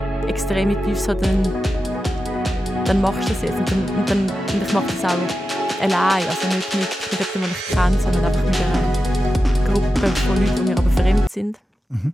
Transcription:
Already playing: F#1 C#3 A3 C#4 E4 G#4 A4 E5 G#5
0.02 A4
0.13 E5
0.23 A4
0.33 E5
0.43 E5
0.53 F#4 C#5
0.63 G#4
0.73 A4
0.83 E4 F#4
0.94 E5
1.04 A4
1.14 C#5
1.24 F#2 B2 F#3 B3 D#4 F#4 G#4 D#5 G#5, kick, clap, closed hi-hat, riser
1.34 B4
1.44 G#4, closed hi-hat
1.55 B3 F#4 G#4 D#5 G#5
1.65 G#4, kick, clap, closed hi-hat
1.75 D#4 D#5
1.85 D#5, closed hi-hat
1.95 B4
2.05 F#4 G#4 F#5, kick, clap, closed hi-hat
2.15 D#5
2.25 B3 F#4 G#4 D#5 B5, closed hi-hat
2.35 F#4 D#5 F#5
2.46 D#5, kick, clap, closed hi-hat
2.56 B3 F#4 G#4 B4 D#5 G#5
2.66 G#4, closed hi-hat
2.76 F#4 D#5 F#5
2.86 B3 F#4 G#4 D#5 G#5, kick, clap, closed hi-hat
2.96 D#5
3.07 D#5, closed hi-hat
3.17 B3 F#4 G#4 B4 D#5 G#5
3.27 G#4, kick, clap, closed hi-hat
3.37 D#5
3.47 B3 G#4 B4, closed hi-hat
3.57 D#5
3.67 B3 F#4 G#4 D#5 F#5, kick, clap, closed hi-hat
3.77 B3 B4
3.88 B3 F#4 G#4 D#5 G#5, closed hi-hat
3.98 D#5
4.08 B3 G#4 B4, kick, clap, closed hi-hat
4.18 D#5
4.28 A2 C#4 E4 F#4 A4 C#5 E5 B5, closed hi-hat
4.39 A4
4.48 C#4 E4 F#4 G#4 A4 E5 G#5, kick, clap, closed hi-hat
4.59 C#5
4.69 G#4, clap, closed hi-hat
4.79 C#4 F#4 A4 C#5 E5 G#5
4.89 kick, clap, closed hi-hat
4.99 E4 A4 E5
5.09 G#4, clap, closed hi-hat
5.20 C#5
5.30 G#4 G#5, kick, clap, closed hi-hat
5.40 C#5
5.50 C#4 F#4 A4 C#5 E5 A5, clap, closed hi-hat
5.60 G#4 A4 G#5
5.70 G#4, kick, clap, closed hi-hat
5.80 C#4 F#4 A4 C#5 E5 G#5
5.90 G#4, clap, closed hi-hat
6.00 G#4 C#5 G#5
6.11 C#4 F#4 A4 C#5 E5 G#5, kick, clap, closed hi-hat
6.21 A4, clap
6.31 G#4, clap, closed hi-hat
6.41 C#4 F#4 A4 C#5 E5 G#5, clap
6.51 G#4, kick, clap, closed hi-hat
6.61 C#5, clap
6.71 C#4 C#5, clap, closed hi-hat
6.82 A4, clap
6.92 C#4 F#4 G#4 A4 E5 F#5, kick, clap, closed hi-hat, reverse cymbal
7.02 A3 A4 C#5, clap
7.12 C#4 F#4 A4 E5 G#5, clap, closed hi-hat
7.22 A4, clap
7.32 G#3 G#4
7.42 snare
7.53 mid tom
7.63 mid tom
7.73 F#1 D#3 F#3 B3 D#4 F#4 G#4 D#5 G#5, kick, closed hi-hat, crash
7.83 B4
7.93 G#4, closed hi-hat
8.03 F#1 B3 F#4 G#4 D#5 G#5
8.13 G#4, closed hi-hat
8.23 D#4 D#5
8.34 D#5, closed hi-hat
8.44 B4
8.54 F#4 G#4 F#5, clap, closed hi-hat
8.64 D#5
8.74 F#1 B3 F#4 G#4 D#5 B5, snare, closed hi-hat
8.84 F#4 D#5 F#5
8.94 D#5, closed hi-hat
9.05 F#1 B3 F#4 G#4 B4 D#5 G#5, closed hi-hat
9.15 G#4, closed hi-hat
9.25 F#4 D#5 F#5
9.35 F#1 B3 F#4 G#4 D#5 G#5, kick, closed hi-hat
9.45 D#5, snare
9.55 D#5, closed hi-hat
9.65 F#1 B3 F#4 G#4 B4 D#5 G#5
9.75 G#4, closed hi-hat
9.86 D#5
9.96 B3 G#4 B4, kick, snare, closed hi-hat
10.06 D#5, snare
10.16 F#1 B3 F#4 G#4 D#5 F#5, clap, closed hi-hat
10.26 B3 B4
10.36 F#1 B3 F#4 G#4 D#5 G#5, closed hi-hat
10.46 D#5, clap
10.57 B3 G#4 B4, closed hi-hat
10.67 D#5, closed hi-hat
10.77 F#1 E3 A3 C#4 F#4 A4 C#5 E5 B5, kick, closed hi-hat
10.87 A4
10.97 F#1 C#4 F#4 G#4 A4 E5 F#5 G#5, kick, closed hi-hat
11.07 C#5
11.17 G#4, closed hi-hat

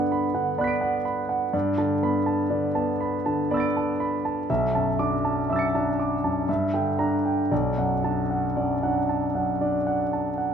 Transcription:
Already playing: G2 D3 B3 D5 F#5 B5
0.12 B5
0.35 D3 F#5
0.58 B3 D5 B5 F#6
0.64 B6 D7
0.81 F#5
1.05 B5
1.29 F#5
1.53 G2 D5
1.78 D3 A5
2.03 B3 B5
2.26 A5
2.50 D3 D5
2.75 B3 A5
3.01 B5
3.26 D3 A5
3.51 B3 D5 B5 E6
3.57 A6 D7
3.77 A5
4.00 B5
4.25 A5
4.50 B1 E5
4.75 F#2 A5
4.99 D4 D6
5.25 A5
5.50 F#2 E5 D6 E6
5.56 A6 C#7
5.75 D4 A5
5.99 D6
6.24 F#2 A5
6.49 G2 E5
6.74 D3 G5
6.99 D4 A#5
7.25 G5
7.51 B1 D5
7.78 F#2 F#5
8.04 D4 A5
8.31 F#5
8.56 F#2 D5
8.83 D4 F#5
9.09 A5
9.35 F#2 F#5
9.61 D4 D5
9.87 F#5
10.13 A5
10.38 F#5

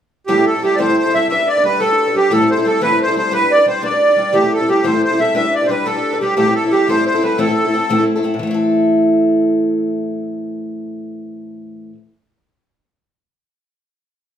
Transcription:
0.27 A2 E3 G3 C4 E4 G4 A4
0.37 G3 C4 E4 A4
0.46 A4
0.54 G3 C4 E4 A4
0.63 G3 C4 E4 G4 A4
0.75 A2 E3 C5 D5
0.79 G3 C4 E4 A4
0.88 G3 C4 E4 A4
0.98 C5
1.05 G3 C4 E4 A4
1.14 G3 C4 E4 A4 E5
1.29 G3 D4 G4 B4 E5
1.39 D4 G4 B4
1.48 D5
1.57 D4 G4 B4
1.64 G3 D4 G4 B4
1.80 G3 D4 G4 A4 B4
1.90 D4 G4 B4
2.07 D4 G4 B4
2.15 G3 D4 G4 B4
2.30 A2 E3 G3 C4 E4 A4
2.40 G3 C4 E4 A4
2.51 C5
2.57 G3 C4 E4 A4
2.65 G3 C4 E4 A4
2.80 A2 E3 G3 C4 E4 A4 B4
2.90 G3 C4 E4 A4
3.02 C5
3.07 G3 C4 E4 A4
3.16 G3 C4 E4 A4 C5
3.31 G3 D4 G4 B4
3.41 D4 G4 B4
3.51 D5
3.58 D4 G4 B4
3.66 G3 D4 G4 B4 C5
3.82 G3 D4 G4 B4 D5
3.91 D4 G4 B4
4.09 D4 G4 B4
4.16 G3 D4 G4 B4
4.32 A2 E3 G3 C4 E4 G4 A4
4.42 G3 C4 E4 A4
4.53 A4
4.59 G3 C4 E4 A4
4.68 G3 C4 E4 G4 A4
4.84 A2 E3 G3 C4 E4 A4 C5
4.92 G3 C4 E4 A4
5.04 C5
5.10 G3 C4 E4 A4
5.18 G3 C4 E4 A4 E5
5.35 G3 D4 G4 B4 E5
5.44 D4 G4 B4
5.55 D5
5.62 D4 G4 B4
5.66 G3 D4 C5
5.70 G4 B4
5.85 G3 D4 G4 A4 B4
5.95 D4 G4 B4
6.13 D4 G4 B4
6.21 G3 D4 G4 B4
6.36 A2 E3 G3 C4 E4 G4 A4
6.46 G3 C4 E4 A4
6.55 A4
6.64 G3 C4 E4 A4
6.71 G3 C4 E4 G4 A4
6.88 A2 E3 G3 C4 E4 A4 C5
6.97 G3 C4 E4 A4
7.06 C5
7.14 G3 C4 E4 A4
7.22 G3 C4 E4 A4 B4
7.38 A2 E3 A3 C4 E4 A4
7.47 A3 C4 E4 A4
7.65 A3 C4 E4 A4
7.73 A3 C4 E4 A4
7.89 A2 E3 A3 C4 E4 A4
7.98 A3 C4 E4 A4
8.16 A3 C4 E4 A4
8.23 A3 C4 E4 A4
8.34 A2
8.39 E3 A3
8.47 C4 E4
8.54 A4

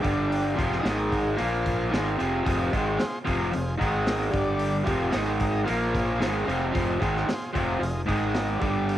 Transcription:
0.01 G1 G2 D3 G3 D4 G4 D5, kick, open hi-hat
0.32 open hi-hat
0.54 F2 C3 F3 F4 G#4 C5
0.59 F1, kick, open hi-hat
0.72 snare
0.79 D#4 G#4 D#5
0.83 G#1 G#2 D#3 G#3, snare, open hi-hat
1.08 D#4 G#4 A#4
1.12 kick, open hi-hat
1.35 A#2 F3 A#3 F4 A#4 F5, open hi-hat
1.40 A#1
1.61 F4 A#4 F5
1.66 kick, open hi-hat
1.89 G#1 G#2 D#3 G#3 F4 G#4 C5
1.94 snare, open hi-hat
2.18 F1 F2 C3 F3 F4 G#4 C5, open hi-hat
2.43 F1 F2 C3 F4 G#4 D#5, kick, open hi-hat
2.47 F3
2.72 G#1 G#2 D#3 G#3 F4 G#4 C5, kick, open hi-hat
2.96 F4 G#4 C5, muted overdriven electric guitar stroke, snare, open hi-hat
3.03 muted fingered electric bass stroke
3.25 F1 F2 C3 F3 F4 G#4 A#4, kick, open hi-hat
3.52 F1 F2 C3 C5, open hi-hat
3.56 F4 G#4
3.78 G#1 G#2 D#3 G#3, kick
3.82 D#4 G#4 D#5, open hi-hat
4.07 snare, open hi-hat
4.30 G1 G2 D3 G3, kick, open hi-hat
4.35 D4 G4 D5
4.59 open hi-hat
4.83 F2 C3 F3 F4 G#4 C5, kick, open hi-hat
4.87 F1
5.10 G#1 G#2 D#3 G#3 D#4 G#4 D#5, snare, open hi-hat
5.40 D#4 G#4 D#5, kick, open hi-hat
5.64 A#2 F3 A#3 F4 A#4 F5, open hi-hat
5.70 A#1
5.89 F4 A#4 C#5
5.95 kick, open hi-hat
6.15 G#2 F4 G#4 C5
6.20 G#1 D#3 G#3, snare, open hi-hat
6.43 F2 F4 G#4 A#4
6.47 F1 C3 F3, open hi-hat
6.71 F1 F2 C3 F3 F4 G#4 C5
6.75 kick, open hi-hat
7.00 G#1 G#2 D#3 G#3 F4 G#4 C5, kick, open hi-hat
7.17 snare
7.28 muted overdriven electric guitar stroke, snare, open hi-hat
7.32 F4 G#4 C5
7.52 F1 F2 C3 F3 F4 G#4 C5, kick, open hi-hat
7.80 F1 F2 C3 F4 G#4 D#5, open hi-hat
8.06 G#1 G#2 D#3 G#3 D#4 G#4 D#5, kick, open hi-hat
8.35 snare, open hi-hat
8.56 D4 G4 D5
8.60 G1 G2 D3 G3, kick, open hi-hat
8.89 open hi-hat

